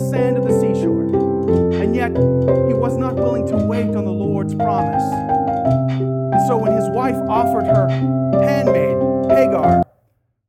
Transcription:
0, 0, Header, 1, 2, 480
1, 0, Start_track
1, 0, Key_signature, 0, "major"
1, 0, Tempo, 668896
1, 1081, Time_signature, 6, 3, 24, 8
1, 2045, Tempo, 695249
1, 4925, Tempo, 660066
1, 6965, End_track
2, 0, Start_track
2, 0, Title_t, "Felt piano"
2, 0, Program_c, 0, 0
2, 0, Control_c, 0, 64, 127
2, 0, Note_on_c, 0, 48, 38
2, 0, Note_on_c, 0, 55, 34
2, 0, Note_on_c, 0, 72, 65
2, 114, Note_on_c, 0, 71, 68
2, 118, Note_on_c, 0, 60, 40
2, 120, Note_off_c, 0, 72, 0
2, 264, Note_off_c, 0, 55, 0
2, 351, Note_on_c, 0, 69, 69
2, 358, Note_on_c, 0, 55, 39
2, 359, Note_off_c, 0, 71, 0
2, 504, Note_off_c, 0, 60, 0
2, 593, Note_on_c, 0, 64, 43
2, 744, Note_off_c, 0, 55, 0
2, 812, Note_on_c, 0, 67, 63
2, 818, Note_on_c, 0, 60, 41
2, 836, Note_off_c, 0, 69, 0
2, 981, Note_off_c, 0, 64, 0
2, 1052, Note_off_c, 0, 48, 0
2, 1061, Note_on_c, 0, 69, 69
2, 1063, Note_on_c, 0, 41, 48
2, 1065, Note_off_c, 0, 67, 0
2, 1068, Note_off_c, 0, 60, 0
2, 1093, Control_c, 0, 64, 0
2, 1214, Control_c, 0, 64, 127
2, 1309, Note_on_c, 0, 67, 38
2, 1545, Note_on_c, 0, 71, 70
2, 1547, Note_off_c, 0, 69, 0
2, 1551, Note_on_c, 0, 48, 38
2, 1698, Note_off_c, 0, 67, 0
2, 1779, Note_on_c, 0, 72, 71
2, 1784, Note_on_c, 0, 67, 38
2, 1793, Note_off_c, 0, 71, 0
2, 1943, Note_off_c, 0, 48, 0
2, 2047, Note_on_c, 0, 60, 33
2, 2181, Note_off_c, 0, 67, 0
2, 2266, Note_on_c, 0, 74, 58
2, 2273, Note_off_c, 0, 72, 0
2, 2273, Note_on_c, 0, 67, 34
2, 2428, Note_off_c, 0, 60, 0
2, 2488, Note_off_c, 0, 41, 0
2, 2509, Note_on_c, 0, 75, 53
2, 2515, Note_off_c, 0, 74, 0
2, 2518, Note_on_c, 0, 44, 35
2, 2519, Note_off_c, 0, 67, 0
2, 2538, Control_c, 0, 64, 0
2, 2634, Control_c, 0, 64, 127
2, 2760, Note_on_c, 0, 70, 29
2, 3001, Note_on_c, 0, 51, 30
2, 3156, Note_off_c, 0, 70, 0
2, 3250, Note_off_c, 0, 75, 0
2, 3250, Note_on_c, 0, 77, 58
2, 3251, Note_on_c, 0, 70, 31
2, 3375, Note_off_c, 0, 77, 0
2, 3378, Note_on_c, 0, 80, 54
2, 3396, Note_off_c, 0, 51, 0
2, 3479, Note_on_c, 0, 79, 56
2, 3492, Note_on_c, 0, 60, 30
2, 3499, Note_off_c, 0, 80, 0
2, 3611, Note_off_c, 0, 79, 0
2, 3613, Note_on_c, 0, 80, 50
2, 3642, Note_off_c, 0, 70, 0
2, 3729, Note_on_c, 0, 79, 51
2, 3734, Note_on_c, 0, 70, 30
2, 3738, Note_off_c, 0, 80, 0
2, 3856, Note_off_c, 0, 79, 0
2, 3857, Note_on_c, 0, 77, 56
2, 3883, Note_off_c, 0, 60, 0
2, 3951, Note_off_c, 0, 44, 0
2, 3977, Note_off_c, 0, 70, 0
2, 3978, Note_off_c, 0, 77, 0
2, 3978, Note_on_c, 0, 76, 60
2, 3982, Note_on_c, 0, 48, 42
2, 3994, Control_c, 0, 64, 0
2, 4128, Control_c, 0, 64, 127
2, 4220, Note_on_c, 0, 67, 32
2, 4444, Note_on_c, 0, 79, 62
2, 4451, Note_off_c, 0, 76, 0
2, 4455, Note_on_c, 0, 55, 32
2, 4597, Note_off_c, 0, 67, 0
2, 4676, Note_on_c, 0, 76, 65
2, 4681, Note_on_c, 0, 67, 35
2, 4685, Note_off_c, 0, 79, 0
2, 4831, Note_off_c, 0, 55, 0
2, 4929, Note_on_c, 0, 60, 35
2, 5067, Note_off_c, 0, 67, 0
2, 5163, Note_off_c, 0, 76, 0
2, 5166, Note_on_c, 0, 77, 67
2, 5172, Note_on_c, 0, 67, 36
2, 5319, Note_off_c, 0, 60, 0
2, 5384, Note_off_c, 0, 48, 0
2, 5405, Note_on_c, 0, 76, 69
2, 5411, Note_off_c, 0, 77, 0
2, 5414, Note_on_c, 0, 48, 44
2, 5426, Control_c, 0, 64, 0
2, 5541, Control_c, 0, 64, 127
2, 5558, Note_off_c, 0, 67, 0
2, 5646, Note_on_c, 0, 60, 36
2, 5874, Note_on_c, 0, 55, 38
2, 5876, Note_on_c, 0, 74, 71
2, 5884, Note_off_c, 0, 76, 0
2, 6026, Note_off_c, 0, 60, 0
2, 6118, Note_off_c, 0, 74, 0
2, 6121, Note_on_c, 0, 72, 80
2, 6122, Note_on_c, 0, 67, 44
2, 6259, Note_off_c, 0, 55, 0
2, 6369, Note_on_c, 0, 60, 45
2, 6504, Note_off_c, 0, 67, 0
2, 6578, Note_on_c, 0, 76, 81
2, 6587, Note_on_c, 0, 67, 44
2, 6600, Note_off_c, 0, 72, 0
2, 6750, Note_off_c, 0, 60, 0
2, 6813, Note_off_c, 0, 48, 0
2, 6823, Note_on_c, 0, 77, 81
2, 6831, Note_off_c, 0, 76, 0
2, 6831, Note_on_c, 0, 41, 55
2, 6835, Note_off_c, 0, 67, 0
2, 6857, Control_c, 0, 64, 0
2, 6965, Note_off_c, 0, 41, 0
2, 6965, Note_off_c, 0, 77, 0
2, 6965, End_track
0, 0, End_of_file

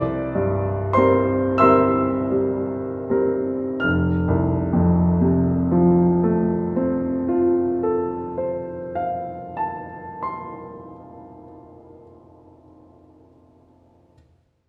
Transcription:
0, 0, Header, 1, 2, 480
1, 0, Start_track
1, 0, Key_signature, -1, "major"
1, 0, Tempo, 1197605
1, 386, Tempo, 1351351
1, 866, Tempo, 1522843
1, 1346, Time_signature, 12, 3, 24, 8
1, 1346, Tempo, 1348315
1, 2306, Tempo, 1290323
1, 3266, Tempo, 1385681
1, 5194, End_track
2, 0, Start_track
2, 0, Title_t, "Grand piano"
2, 0, Program_c, 0, 0
2, 0, Control_c, 0, 64, 127
2, 0, Note_on_c, 0, 36, 50
2, 0, Note_on_c, 0, 74, 52
2, 0, Note_on_c, 0, 86, 74
2, 141, Note_on_c, 0, 43, 40
2, 364, Note_off_c, 0, 74, 0
2, 374, Note_on_c, 0, 84, 64
2, 378, Note_on_c, 0, 72, 49
2, 379, Note_off_c, 0, 86, 0
2, 387, Note_on_c, 0, 55, 40
2, 389, Note_on_c, 0, 60, 40
2, 390, Note_on_c, 0, 70, 39
2, 521, Note_off_c, 0, 43, 0
2, 598, Note_off_c, 0, 72, 0
2, 602, Note_off_c, 0, 55, 0
2, 603, Note_off_c, 0, 60, 0
2, 603, Note_off_c, 0, 70, 0
2, 605, Note_off_c, 0, 84, 0
2, 605, Note_on_c, 0, 88, 68
2, 610, Note_on_c, 0, 76, 49
2, 610, Note_on_c, 0, 84, 50
2, 617, Note_on_c, 0, 55, 39
2, 619, Note_on_c, 0, 70, 40
2, 620, Note_on_c, 0, 60, 38
2, 852, Note_off_c, 0, 55, 0
2, 853, Note_off_c, 0, 70, 0
2, 854, Note_off_c, 0, 60, 0
2, 866, Note_on_c, 0, 55, 37
2, 1109, Note_off_c, 0, 55, 0
2, 1113, Note_on_c, 0, 55, 34
2, 1113, Note_on_c, 0, 60, 35
2, 1117, Note_on_c, 0, 70, 36
2, 1331, Note_off_c, 0, 76, 0
2, 1331, Note_off_c, 0, 84, 0
2, 1332, Note_off_c, 0, 36, 0
2, 1333, Note_off_c, 0, 55, 0
2, 1333, Note_off_c, 0, 60, 0
2, 1334, Note_on_c, 0, 89, 46
2, 1335, Note_off_c, 0, 70, 0
2, 1341, Note_off_c, 0, 88, 0
2, 1347, Note_on_c, 0, 29, 44
2, 1355, Control_c, 0, 64, 0
2, 1433, Control_c, 0, 64, 127
2, 1503, Note_on_c, 0, 36, 43
2, 1664, Note_on_c, 0, 41, 39
2, 1835, Note_on_c, 0, 48, 41
2, 2014, Note_on_c, 0, 53, 42
2, 2199, Note_on_c, 0, 57, 43
2, 2391, Note_on_c, 0, 60, 43
2, 2430, Note_off_c, 0, 89, 0
2, 2446, Note_off_c, 0, 29, 0
2, 2586, Note_on_c, 0, 65, 36
2, 2609, Note_off_c, 0, 36, 0
2, 2777, Note_off_c, 0, 41, 0
2, 2789, Note_on_c, 0, 69, 37
2, 2956, Note_off_c, 0, 48, 0
2, 2991, Note_on_c, 0, 72, 33
2, 3143, Note_off_c, 0, 53, 0
2, 3206, Note_on_c, 0, 77, 39
2, 3331, Note_off_c, 0, 57, 0
2, 3423, Note_on_c, 0, 81, 36
2, 3515, Note_off_c, 0, 60, 0
2, 3651, Note_on_c, 0, 84, 36
2, 3696, Note_off_c, 0, 65, 0
2, 3885, Note_off_c, 0, 69, 0
2, 4074, Note_off_c, 0, 72, 0
2, 4274, Note_off_c, 0, 77, 0
2, 4486, Note_off_c, 0, 81, 0
2, 4714, Note_off_c, 0, 84, 0
2, 5008, Control_c, 0, 64, 0
2, 5194, End_track
0, 0, End_of_file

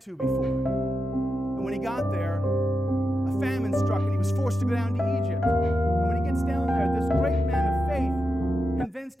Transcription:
0, 0, Header, 1, 2, 480
1, 0, Start_track
1, 0, Key_signature, 0, "major"
1, 0, Tempo, 907716
1, 121, Time_signature, 4, 2, 24, 8
1, 598, Tempo, 877193
1, 2038, Tempo, 842697
1, 4947, End_track
2, 0, Start_track
2, 0, Title_t, "Grand piano"
2, 0, Program_c, 0, 0
2, 104, Note_on_c, 0, 72, 50
2, 116, Note_on_c, 0, 36, 34
2, 213, Control_c, 0, 64, 127
2, 346, Note_on_c, 0, 76, 55
2, 354, Note_off_c, 0, 72, 0
2, 361, Note_on_c, 0, 55, 26
2, 596, Note_on_c, 0, 60, 29
2, 743, Note_off_c, 0, 55, 0
2, 843, Note_on_c, 0, 55, 29
2, 984, Note_off_c, 0, 60, 0
2, 1057, Note_off_c, 0, 36, 0
2, 1063, Note_on_c, 0, 74, 56
2, 1073, Note_off_c, 0, 76, 0
2, 1076, Note_on_c, 0, 43, 31
2, 1226, Note_off_c, 0, 55, 0
2, 1312, Note_off_c, 0, 74, 0
2, 1312, Note_on_c, 0, 72, 50
2, 1319, Note_on_c, 0, 55, 26
2, 1462, Note_off_c, 0, 43, 0
2, 1554, Note_on_c, 0, 60, 31
2, 1704, Note_off_c, 0, 55, 0
2, 1804, Note_on_c, 0, 55, 30
2, 1941, Note_off_c, 0, 60, 0
2, 2021, Note_on_c, 0, 74, 61
2, 2034, Note_on_c, 0, 43, 36
2, 2035, Note_off_c, 0, 72, 0
2, 2041, Note_off_c, 0, 55, 0
2, 2049, Control_c, 0, 64, 0
2, 2149, Control_c, 0, 64, 127
2, 2279, Note_on_c, 0, 55, 28
2, 2521, Note_on_c, 0, 59, 30
2, 2664, Note_off_c, 0, 55, 0
2, 2739, Note_on_c, 0, 76, 63
2, 2749, Note_on_c, 0, 55, 31
2, 2752, Note_off_c, 0, 74, 0
2, 2899, Note_off_c, 0, 59, 0
2, 2972, Note_off_c, 0, 43, 0
2, 2986, Note_off_c, 0, 76, 0
2, 2986, Note_on_c, 0, 77, 69
2, 2991, Note_off_c, 0, 55, 0
2, 3004, Note_on_c, 0, 39, 43
2, 3005, Control_c, 0, 64, 0
2, 3087, Control_c, 0, 64, 127
2, 3235, Note_on_c, 0, 53, 31
2, 3476, Note_on_c, 0, 60, 34
2, 3618, Note_off_c, 0, 53, 0
2, 3701, Note_on_c, 0, 79, 67
2, 3708, Note_off_c, 0, 77, 0
2, 3714, Note_on_c, 0, 53, 32
2, 3857, Note_off_c, 0, 60, 0
2, 3935, Note_off_c, 0, 39, 0
2, 3942, Note_on_c, 0, 76, 67
2, 3948, Note_off_c, 0, 79, 0
2, 3954, Note_off_c, 0, 53, 0
2, 3960, Note_on_c, 0, 38, 41
2, 3963, Control_c, 0, 64, 0
2, 4052, Control_c, 0, 64, 127
2, 4185, Note_on_c, 0, 79, 68
2, 4192, Note_off_c, 0, 76, 0
2, 4195, Note_on_c, 0, 53, 33
2, 4434, Note_on_c, 0, 60, 35
2, 4584, Note_off_c, 0, 53, 0
2, 4680, Note_on_c, 0, 53, 37
2, 4820, Note_off_c, 0, 60, 0
2, 4900, Note_off_c, 0, 38, 0
2, 4908, Note_on_c, 0, 78, 63
2, 4913, Note_off_c, 0, 79, 0
2, 4918, Note_on_c, 0, 37, 47
2, 4919, Note_off_c, 0, 53, 0
2, 4928, Control_c, 0, 64, 0
2, 4947, Note_off_c, 0, 37, 0
2, 4947, Note_off_c, 0, 78, 0
2, 4947, End_track
0, 0, End_of_file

